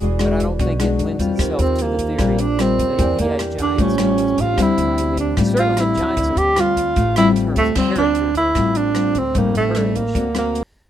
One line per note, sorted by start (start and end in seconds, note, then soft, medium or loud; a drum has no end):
0.00 0.55 E1 medium
0.00 0.57 E3 medium
0.00 1.34 F#4 medium
0.00 1.35 G#4 soft
0.00 1.36 B4 soft
0.00 1.37 D5 medium
0.19 0.45 G#3 medium
0.19 0.45 D4 medium
0.19 0.45 F#4 medium
0.19 cross-stick medium
0.19 closed hi-hat soft
0.40 kick soft
0.40 closed hi-hat soft
0.59 0.96 B1 medium
0.59 1.37 B2 medium
0.59 0.71 G#3 medium
0.59 0.71 D4 medium
0.59 0.71 F#4 medium
0.59 kick medium
0.59 closed hi-hat medium
0.79 1.16 G#3 medium
0.79 1.16 D4 medium
0.79 1.16 F#4 medium
0.79 cross-stick medium
0.79 closed hi-hat soft
0.99 1.17 F#2 medium
0.99 closed hi-hat soft
1.19 1.37 E2 medium
1.19 1.96 G3 medium
1.19 1.96 C4 medium
1.19 1.96 F4 medium
1.19 kick soft
1.19 closed hi-hat soft
1.36 1.58 D#2 medium
1.36 2.54 F4 medium
1.36 2.55 G4 medium
1.36 2.56 A#4 medium
1.36 kick medium
1.36 cross-stick medium
1.36 closed hi-hat medium
1.40 2.17 D#3 medium
1.40 2.57 C5 medium
1.59 2.14 D#2 loud
1.59 1.83 C4 medium
1.59 closed hi-hat soft
1.78 2.42 A#3 medium
1.78 closed hi-hat soft
1.99 kick soft
1.99 closed hi-hat soft
2.19 2.75 A#1 loud
2.19 2.96 A#2 medium
2.19 2.44 G3 medium
2.19 2.45 C4 medium
2.19 2.45 F4 medium
2.19 kick soft
2.19 cross-stick medium
2.19 closed hi-hat medium
2.38 2.63 D4 loud
2.38 closed hi-hat soft
2.58 2.85 G3 soft
2.58 2.86 C4 medium
2.58 3.19 C4 medium
2.58 2.98 F4 soft
2.58 2.86 F4 medium
2.58 2.97 G4 soft
2.58 2.99 A#4 soft
2.58 2.99 D#5 soft
2.58 cross-stick medium
2.58 closed hi-hat soft
2.79 2.97 D#2 medium
2.79 kick soft
2.79 closed hi-hat soft
2.96 3.17 E2 medium
2.96 3.76 E3 medium
2.96 3.24 A#3 medium
2.96 3.24 D4 medium
2.96 3.75 E4 soft
2.96 3.76 G4 soft
2.96 3.25 G4 medium
2.96 3.77 A#4 soft
2.96 kick medium
2.96 closed hi-hat medium
3.02 3.78 D5 medium
3.19 3.74 E2 loud
3.19 3.38 A#3 medium
3.19 closed hi-hat soft
3.38 3.76 A#3 medium
3.38 3.77 D4 medium
3.38 3.77 G4 medium
3.38 cross-stick medium
3.38 closed hi-hat soft
3.58 3.83 D4 medium
3.58 kick soft
3.58 closed hi-hat soft
3.75 4.34 A1 loud
3.75 4.56 A2 medium
3.75 3.95 G3 medium
3.75 3.95 C#4 medium
3.75 4.55 F4 soft
3.75 4.54 G4 soft
3.75 4.57 C5 soft
3.75 kick medium
3.75 closed hi-hat soft
3.79 4.42 C#4 medium
3.79 3.95 F4 medium
3.79 4.58 C#5 medium
3.98 4.54 G3 medium
3.98 4.55 C#4 medium
3.98 4.55 F4 medium
3.98 cross-stick medium
3.98 closed hi-hat soft
4.18 closed hi-hat soft
4.38 4.56 A1 medium
4.38 4.64 F4 loud
4.38 kick soft
4.38 closed hi-hat soft
4.54 5.35 D3 medium
4.54 5.34 G3 medium
4.54 7.70 D4 medium
4.54 7.71 G4 medium
4.54 cross-stick medium
4.54 closed hi-hat medium
4.58 4.76 D2 loud
4.58 5.34 C4 medium
4.58 7.72 C5 soft
4.58 7.73 E5 medium
4.58 kick medium
4.62 5.19 E4 medium
4.78 5.33 D2 loud
4.78 closed hi-hat soft
4.98 closed hi-hat soft
5.17 5.37 D4 medium
5.17 kick soft
5.17 closed hi-hat soft
5.36 5.93 A1 loud
5.36 6.14 A2 medium
5.36 5.73 G3 medium
5.36 5.74 C4 medium
5.36 5.74 F4 medium
5.36 kick medium
5.36 cross-stick medium
5.36 closed hi-hat medium
5.57 5.81 F4 medium
5.57 closed hi-hat soft
5.77 6.54 G3 medium
5.77 6.54 C4 medium
5.77 6.39 E4 medium
5.77 cross-stick medium
5.77 closed hi-hat soft
5.97 6.16 D2 medium
5.97 kick soft
5.97 closed hi-hat soft
6.16 6.35 D2 medium
6.16 6.94 D3 medium
6.16 kick medium
6.16 closed hi-hat medium
6.36 6.92 D2 loud
6.36 6.62 G4 loud
6.36 closed hi-hat soft
6.56 6.96 G3 medium
6.56 6.96 C4 medium
6.56 6.96 F4 medium
6.56 cross-stick medium
6.56 closed hi-hat medium
6.60 7.17 F4 medium
6.77 kick soft
6.77 closed hi-hat soft
6.96 7.52 A1 loud
6.96 7.74 A2 medium
6.96 kick medium
6.96 closed hi-hat medium
7.16 7.73 G3 medium
7.16 7.73 C4 medium
7.16 7.29 E4 loud
7.16 7.74 F4 medium
7.16 cross-stick medium
7.16 closed hi-hat soft
7.36 closed hi-hat soft
7.56 7.75 D2 medium
7.56 7.76 A3 medium
7.56 kick soft
7.56 closed hi-hat soft
7.75 7.95 D2 medium
7.75 8.53 D3 soft
7.75 8.29 G3 medium
7.75 8.30 C4 medium
7.75 7.95 C4 medium
7.75 8.30 F4 medium
7.75 kick medium
7.75 cross-stick medium
7.75 crash medium
7.96 8.52 D2 medium
7.96 8.34 D4 medium
7.96 closed hi-hat soft
8.15 closed hi-hat soft
8.35 8.79 E4 medium
8.35 kick soft
8.35 closed hi-hat soft
8.55 9.11 A1 medium
8.55 9.32 A2 medium
8.55 8.93 G3 medium
8.55 8.93 C4 soft
8.55 8.93 F4 medium
8.55 kick medium
8.55 cross-stick soft
8.55 closed hi-hat soft
8.75 9.20 D4 medium
8.75 closed hi-hat soft
8.95 9.22 G3 medium
8.95 9.22 C4 soft
8.95 9.22 F4 medium
8.95 cross-stick medium
8.95 closed hi-hat soft
9.15 9.34 D2 medium
9.15 9.39 C4 medium
9.15 kick soft
9.15 closed hi-hat soft
9.34 9.54 A1 medium
9.34 10.12 A2 medium
9.34 9.72 G3 medium
9.34 9.72 C4 medium
9.34 9.72 D#4 medium
9.34 kick medium
9.34 closed hi-hat medium
9.38 9.57 A#3 medium
9.55 10.11 A1 medium
9.55 9.98 A3 medium
9.55 closed hi-hat soft
9.75 10.02 G3 soft
9.75 10.02 C4 medium
9.75 10.03 D#4 medium
9.75 cross-stick medium
9.75 closed hi-hat soft
9.95 10.36 A#3 medium
9.95 kick soft
9.95 closed hi-hat soft
10.14 10.63 D2 medium
10.14 10.63 D3 medium
10.14 10.27 A#3 soft
10.14 10.26 C4 medium
10.14 10.27 F#4 medium
10.14 kick medium
10.14 closed hi-hat soft
10.34 10.63 A#3 medium
10.34 10.63 C4 medium
10.34 10.63 F#4 medium
10.34 cross-stick medium
10.34 closed hi-hat soft
10.55 closed hi-hat soft